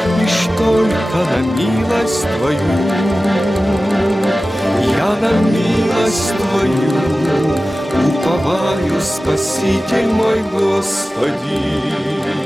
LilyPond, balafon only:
\new Staff \with { instrumentName = "Balafon" } { \time 12/8 \key c \major \tempo 4. = 91 << { <a' a''>4 a'4. r4 f'4. d''4 | e''4 e''4. r4 c''4. a''4 | a'4 a'4. r4 f'4. d''4 | e''4 e''4. r4 c''4. a''4 | } \\ { f4 r8 f'4 r8 c'4 r8 a'4 r8 | c'4 r8 c''4 r8 g'4 r8 e''4 r8 | f4 r8 f'4 r8 c'4 r8 a'4 r8 | c'4 r8 c''4 r8 g'4 r8 e''4 r8 | } >> }